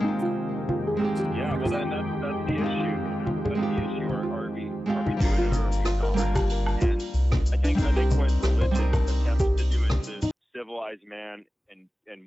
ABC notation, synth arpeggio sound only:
X:1
M:4/4
L:1/16
Q:"Swing 16ths" 1/4=93
K:Fdor
V:1 name="Synth arpeggio sound"
E F z2 F A A G z2 F z4 E | E F z2 F A A G z2 F z4 E | D F z2 F B B G z2 F z4 D | E G z2 G c c B z2 G z4 E |]